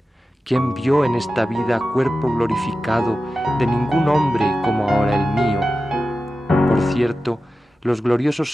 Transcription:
0.56 2.03 F#2 soft
0.56 0.94 C#6 medium
0.93 1.07 B5 medium
1.04 1.87 F#3 soft
1.04 1.31 A#5 medium
1.29 1.56 G#5 medium
1.55 2.02 A#3 soft
1.55 2.03 F#4 soft
1.55 1.81 A#5 medium
1.81 2.06 C#6 medium
2.05 3.44 D#2 soft
2.05 2.30 B5 medium
2.27 2.53 A#5 medium
2.51 3.29 F#3 soft
2.51 2.89 B5 medium
2.89 3.02 A#5 medium
2.99 3.43 B3 soft
2.99 3.44 F#4 soft
2.99 3.36 G#5 medium
3.36 3.48 F#5 medium
3.45 4.85 C#2 medium
3.45 3.69 A#5 medium
3.68 3.93 G#5 medium
3.92 4.71 F#3 soft
3.92 4.17 F#5 medium
4.15 4.41 A#5 medium
4.41 4.86 C#4 soft
4.41 4.86 F#4 medium
4.41 4.66 G#5 medium
4.64 4.89 F#5 medium
4.88 6.46 C#2 medium
4.88 5.13 F5 medium
5.12 5.38 G#5 medium
5.37 6.29 G#3 medium
5.37 5.64 F5 medium
5.62 5.91 F#5 medium
5.91 6.46 B3 soft
5.91 6.47 F4 soft
5.91 6.50 G#5 medium
6.49 6.79 F#1 medium
6.49 6.79 C#2 medium
6.49 6.79 F#3 medium
6.49 6.79 A#3 medium
6.49 6.79 C#4 medium
6.49 6.80 F#4 medium
6.49 6.79 F#5 medium

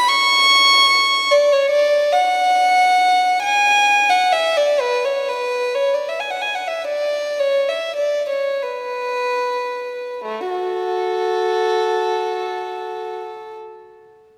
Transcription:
0.08 1.30 C#6 loud
1.31 1.52 D5 medium
1.52 1.73 C#5 medium
1.71 2.12 D5 medium
2.13 3.43 F#5 medium
3.42 4.08 G#5 medium
4.09 4.32 F#5 medium
4.32 4.56 E5 medium
4.57 4.80 D5 medium
4.80 5.04 B4 medium
5.05 5.29 C#5 medium
5.29 5.74 B4 medium
5.75 5.94 C#5 medium
5.94 6.09 D5 medium
6.09 6.21 E5 medium
6.20 6.31 G#5 soft
6.30 6.41 F#5 medium
6.42 6.54 G#5 medium
6.55 6.69 F#5 soft
6.68 6.83 E5 medium
6.84 7.39 D5 medium
7.39 7.68 C#5 medium
7.69 7.98 E5 medium
7.96 8.27 D5 medium
8.30 8.61 C#5 medium
8.62 10.27 B4 medium
10.25 10.50 A3 medium
10.50 13.16 F#4 soft
10.50 13.55 A4 medium

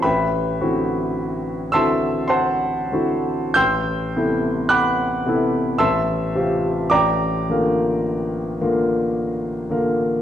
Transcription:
0.02 0.60 A1 medium
0.02 1.15 B4 medium
0.02 1.15 E5 medium
0.02 1.14 G5 medium
0.02 1.18 B5 medium
0.61 1.71 D3 soft
0.61 1.71 C4 soft
0.61 1.71 E4 soft
0.61 1.71 F#4 medium
1.72 2.89 D3 soft
1.72 2.89 C4 soft
1.72 2.89 E4 soft
1.72 2.89 F#4 soft
1.72 2.27 E5 medium
1.72 2.28 A5 medium
1.72 2.26 C6 medium
1.72 2.31 E6 loud
2.28 3.51 C5 medium
2.28 3.52 F#5 medium
2.28 3.51 A5 medium
2.28 3.54 C6 medium
2.92 3.52 D3 soft
2.92 3.53 C4 soft
2.92 3.53 E4 soft
2.92 3.53 F#4 medium
3.54 4.13 A1 medium
3.54 4.67 G5 medium
3.54 4.67 C6 medium
3.54 4.67 E6 medium
3.54 4.70 G6 loud
4.16 5.22 C3 soft
4.16 5.22 B3 soft
4.16 5.22 E4 soft
4.16 5.22 A4 soft
4.69 5.75 F#5 medium
4.69 5.75 B5 medium
4.69 5.75 D6 medium
4.69 5.79 F#6 medium
5.26 5.76 C3 soft
5.26 5.77 B3 soft
5.26 5.77 E4 soft
5.26 5.77 A4 soft
5.78 6.33 A1 medium
5.78 6.87 E5 medium
5.78 6.87 A5 medium
5.78 6.86 C6 medium
5.78 6.90 E6 medium
6.35 6.87 C3 soft
6.35 6.87 C4 soft
6.35 6.88 F4 soft
6.35 6.88 G4 medium
6.90 7.46 A1 medium
6.90 8.01 D5 medium
6.90 8.01 G5 medium
6.90 8.01 A#5 medium
6.90 8.04 D6 medium
7.50 8.56 D3 soft
7.50 8.56 A#3 soft
7.50 8.57 F4 soft
7.50 8.57 A#4 soft
8.61 9.65 D3 soft
8.61 9.66 A#3 soft
8.61 9.65 F4 soft
8.61 9.66 A#4 medium
9.70 10.21 D3 soft
9.70 10.21 A#3 soft
9.70 10.21 F4 soft
9.70 10.21 A#4 medium

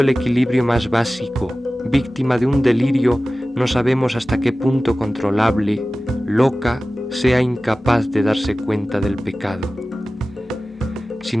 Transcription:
0.01 0.15 B3 medium
0.01 cajon slap soft
0.16 0.65 F#3 medium
0.16 0.46 B3 medium
0.16 cajon bass medium
0.16 cajon slap soft
0.46 0.75 B4 medium
0.60 cajon slap soft
0.75 1.00 F#3 medium
0.75 1.05 B3 medium
0.75 cajon bass medium
1.05 1.78 F#3 medium
1.20 1.49 B4 medium
1.20 cajon slap soft
1.36 cajon bass medium
1.49 1.64 B3 medium
1.49 cajon slap soft
1.65 1.79 B4 medium
1.79 1.94 B3 medium
1.79 cajon slap soft
1.93 2.42 F#3 medium
1.93 2.24 A3 medium
1.93 cajon bass medium
1.93 cajon slap soft
2.24 2.53 A4 medium
2.38 cajon slap soft
2.53 2.83 A3 medium
2.53 2.78 C#4 medium
2.53 cajon bass medium
2.82 3.56 C#4 medium
2.82 cajon slap soft
2.98 3.27 A4 medium
3.12 cajon bass medium
3.12 cajon slap soft
3.26 3.41 A3 medium
3.26 cajon slap soft
3.42 3.57 A4 medium
3.56 3.71 B3 medium
3.56 cajon slap soft
3.70 4.20 F#3 medium
3.70 4.01 A3 medium
3.70 cajon bass soft
3.70 cajon slap soft
4.01 4.31 A4 medium
4.15 cajon slap soft
4.29 4.60 A3 medium
4.29 4.55 C#4 medium
4.29 cajon bass medium
4.59 5.34 C#4 medium
4.59 cajon slap soft
4.74 5.04 A4 medium
4.89 cajon bass medium
4.89 cajon slap soft
5.03 5.19 A3 medium
5.03 cajon slap soft
5.19 5.34 A4 medium
5.33 5.48 B3 medium
5.33 cajon slap soft
5.48 5.97 F#3 medium
5.48 5.78 G#3 medium
5.48 cajon bass medium
5.48 cajon slap soft
5.77 6.07 G#4 medium
5.94 cajon slap soft
6.07 6.37 G#3 medium
6.07 6.32 B3 medium
6.07 cajon bass medium
6.38 7.10 B3 medium
6.38 cajon slap soft
6.53 6.82 G#4 medium
6.67 cajon bass soft
6.67 cajon slap soft
6.81 6.97 G#3 medium
6.81 cajon slap soft
6.97 7.12 G#4 medium
7.12 7.26 B3 medium
7.12 cajon slap soft
7.26 7.76 F#3 medium
7.26 7.56 A3 medium
7.26 cajon bass medium
7.26 cajon slap soft
7.56 7.86 A4 medium
7.71 cajon slap soft
7.85 8.15 A3 medium
7.85 8.10 C#4 medium
7.85 cajon bass medium
8.00 cajon slap soft
8.15 8.89 C#4 medium
8.30 8.59 A4 medium
8.44 cajon bass soft
8.44 cajon slap soft
8.58 8.74 A3 medium
8.58 cajon slap soft
8.73 8.89 A4 medium
8.73 cajon slap soft
8.89 9.04 B3 medium
9.02 9.53 F#3 medium
9.02 9.33 A3 medium
9.02 cajon bass medium
9.18 cajon slap soft
9.33 9.48 A4 medium
9.49 9.78 A3 medium
9.63 9.75 F#3 medium
9.63 cajon bass soft
9.63 cajon slap soft
9.77 9.92 F#4 medium
9.77 cajon slap soft
9.92 10.66 F#3 medium
9.92 10.22 A3 medium
10.06 cajon slap soft
10.21 cajon bass medium
10.36 10.51 A4 medium
10.36 cajon slap soft
10.50 10.80 A3 medium
10.50 cajon slap soft
10.81 11.30 F#3 medium
10.81 11.11 A3 medium
10.81 cajon bass medium
10.96 cajon slap soft
11.10 11.25 A4 medium
11.25 11.31 A3 medium

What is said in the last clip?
el equilibrio más básico, víctima de un delirio no sabemos hasta qué punto controlable, loca, sea incapaz de darse cuenta del pecado. Sin